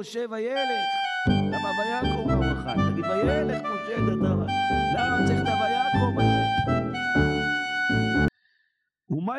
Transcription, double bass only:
1.26 1.48 G1 medium
2.01 2.22 D2 soft
2.26 2.47 C2 medium
2.76 2.96 G1 soft
3.25 3.45 D2 medium
3.97 4.18 A1 soft
4.21 4.42 G1 medium
4.71 4.91 D2 soft
4.95 5.19 F1 soft
5.20 5.40 G1 medium
5.93 6.13 G1 soft
6.17 6.38 A1 medium
6.66 6.87 E1 soft
7.16 7.36 D2 medium
7.90 8.11 A1 soft
8.15 8.28 D2 medium

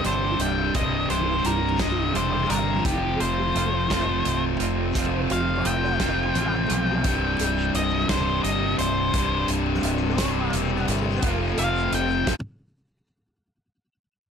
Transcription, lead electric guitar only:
0.06 0.40 C5 medium
0.42 0.75 G5 medium
0.76 1.10 D#5 medium
1.10 1.45 C5 medium
1.46 1.80 A#4 medium
1.81 2.15 D#5 medium
2.16 2.50 C5 medium
2.50 2.84 A#4 medium
2.86 3.20 G4 medium
3.20 4.43 C5 medium
5.32 5.65 F5 medium
5.67 7.72 G5 medium
7.76 8.09 D#5 medium
8.10 8.43 C5 medium
8.44 8.78 D#5 medium
8.78 9.47 C5 medium
11.59 11.92 F5 medium
11.95 12.38 G5 medium

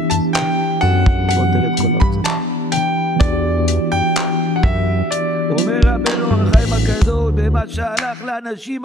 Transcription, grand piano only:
0.00 0.12 E5 loud
0.10 0.15 A5 loud
0.33 0.78 G5 loud
0.81 1.27 F#5 loud
1.29 1.97 F#5 loud
2.00 2.06 B5 loud
2.24 2.35 A5 loud
2.72 3.21 G5 loud
3.20 3.94 D5 loud
3.92 4.52 G5 loud
4.56 4.63 F#5 medium
4.63 5.12 E5 medium
5.11 6.50 D5 medium

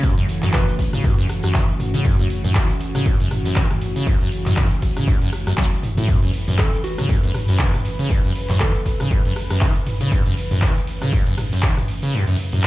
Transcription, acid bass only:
0.03 0.15 F#2 loud
0.17 0.27 F#2 medium
0.43 0.55 F#2 medium
0.54 0.65 E3 medium
0.93 1.06 C#3 medium
1.04 1.16 F#2 loud
1.18 1.27 F#2 medium
1.44 1.56 F#2 medium
1.54 1.66 E3 medium
1.94 2.06 C#3 medium
2.05 2.17 F#2 loud
2.19 2.28 F#2 medium
2.44 2.57 F#2 medium
2.55 2.67 E3 medium
2.95 3.07 C#3 medium
3.06 3.18 F#2 loud
3.20 3.29 F#2 medium
3.45 3.58 F#2 medium
3.56 3.68 E3 medium
3.96 4.08 C#3 medium
4.07 4.18 F#2 loud
4.21 4.30 F#2 medium
4.46 4.59 F#2 medium
4.57 4.69 E3 medium
4.96 5.09 C#3 medium
5.07 5.19 F#2 loud
5.22 5.31 F#2 medium
5.47 5.53 F#2 medium
5.58 5.66 F#3 loud
5.97 6.10 A2 loud
6.08 6.20 F#2 loud
6.23 6.32 F#2 medium
6.48 6.60 F#2 medium
6.59 6.71 E3 medium
6.98 7.11 C#3 medium
7.09 7.21 F#2 loud
7.23 7.32 F#2 medium
7.49 7.61 F#2 medium
7.60 7.71 E3 medium
7.99 8.12 C#3 medium
8.10 8.22 F#2 loud
8.24 8.33 F#2 medium
8.49 8.62 F#2 medium
8.60 8.72 E3 medium
9.00 9.12 C#3 medium
9.11 9.23 F#2 loud
9.25 9.34 F#2 medium
9.50 9.63 F#2 medium
9.61 9.73 E3 medium
10.01 10.13 C#3 medium
10.12 10.24 F#2 loud
10.26 10.35 F#2 medium
10.51 10.64 F#2 medium
10.62 10.74 E3 medium
11.02 11.14 C#3 medium
11.13 11.24 F#2 loud
11.27 11.36 F#2 medium
11.52 11.65 F#2 medium
11.63 11.75 E3 medium
12.02 12.15 C#3 medium
12.13 12.25 F#2 loud
12.28 12.37 F#2 medium
12.53 12.65 F#2 medium

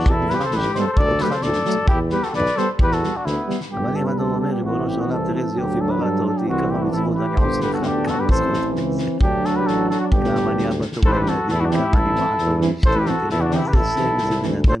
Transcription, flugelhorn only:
0.00 0.13 D4 medium
0.12 0.36 E4 medium
0.34 0.47 G4 medium
0.45 0.58 A4 medium
0.56 0.77 G4 medium
0.79 0.88 A4 medium
0.92 1.03 A4 medium
1.03 1.24 A4 medium
1.23 1.35 G4 medium
1.34 1.43 A4 medium
1.43 1.88 A4 medium
1.89 1.99 E4 medium
2.12 2.26 G4 medium
2.24 2.26 F#4 medium
2.29 2.33 F#4 medium
2.34 2.57 B4 medium
2.55 2.68 A4 medium
2.80 2.92 G4 medium
2.91 3.18 F#4 medium
3.16 3.28 D4 medium
3.26 3.60 B3 medium
6.51 6.75 C4 medium
6.73 6.86 E4 medium
6.84 6.94 D4 medium
6.96 7.05 E4 medium
7.17 7.40 G4 medium
7.40 7.61 G4 medium
7.61 7.73 G4 medium
7.74 7.88 F#4 medium
7.87 8.12 D4 medium
8.10 8.21 F#4 medium
8.20 8.30 G4 medium
8.31 8.73 A4 medium
9.23 9.47 D4 medium
9.46 9.61 F#4 medium
9.59 9.69 G4 medium
9.68 9.91 F#4 medium
9.91 10.01 F#4 medium
10.04 10.08 D4 medium
10.15 10.78 D4 medium
11.05 11.15 G4 medium
11.05 11.10 A4 loud
11.13 11.21 A4 medium
11.20 11.31 G4 medium
11.30 11.51 F#4 medium
11.54 11.66 E4 medium
11.65 11.76 D4 medium
11.75 11.96 E4 medium
11.96 12.63 E4 medium
12.86 13.00 A4 loud
12.99 13.10 G4 medium
13.09 13.30 F#4 medium
13.31 13.44 E4 medium
13.42 13.58 D4 medium
13.56 13.69 E4 medium
13.68 13.78 G4 medium
13.76 14.43 E4 medium
14.70 14.75 A4 medium

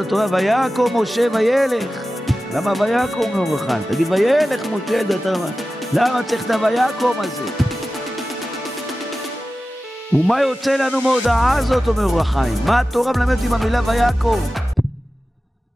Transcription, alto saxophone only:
0.00 0.40 B4 loud
0.39 0.85 A4 loud
0.86 0.99 C#5 loud
0.97 1.11 B4 loud
1.09 1.82 D5 loud
1.80 2.29 B4 loud
2.28 2.76 A4 loud
2.75 2.88 C#5 loud
2.86 3.00 B4 medium
2.98 3.71 C#5 loud
3.69 4.16 A4 loud
4.16 4.65 G4 medium
4.63 4.77 B4 loud
4.75 4.87 A4 medium
4.87 5.28 D5 medium
5.58 6.07 B4 loud
6.05 6.52 A4 medium
6.53 6.66 C#5 loud
6.65 6.78 B4 loud
6.76 7.49 D5 loud
7.47 7.96 B4 loud
7.94 8.41 A4 medium
8.42 8.55 B4 loud
8.54 8.67 A4 medium
8.65 9.36 D5 loud
9.36 9.80 B4 loud
9.83 10.32 A4 medium
10.31 10.42 B4 loud
10.42 10.53 A4 medium

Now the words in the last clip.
התורה, ויקום משה וילך. למה ויקום אומר החיים? תגיד וילך משה דתה, למה צריך את הויקום הזה? ומה יוצא לנו מההודעה הזאת, אומר אור החיים? מה התורה מלמדת אותי במילה ויקום?